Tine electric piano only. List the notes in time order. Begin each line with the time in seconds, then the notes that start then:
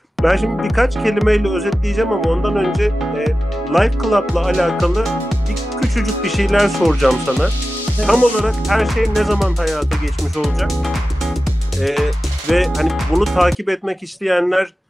0.18 E3 B3 C#4 G#4
0.59 E3 B3 C#4 G#4
0.95 E3 B3 C#4 G#4
2.24 E3 B3 C#4 G#4
2.64 E3 B3 C#4 G#4
3.01 E3 B3 C#4 G#4
4.29 E3 B3 C#4 G#4
4.69 E3 B3 C#4 G#4
5.06 E3 B3 C#4 G#4
6.34 E3 B3 C#4 G#4
6.74 E3 B3 C#4 G#4
7.11 E3 B3 C#4 G#4
8.02 E3 B3 C#4 G#4
8.39 E3 B3 C#4 G#4
8.79 E3 B3 C#4 G#4
9.16 E3 B3 C#4 G#4
10.44 E3 B3 C#4 G#4
10.84 E3 B3 C#4 G#4
11.21 E3 B3 C#4 G#4
12.49 E3 B3 C#4 G#4
12.90 E3 B3 C#4 G#4
13.26 E3 B3 C#4 G#4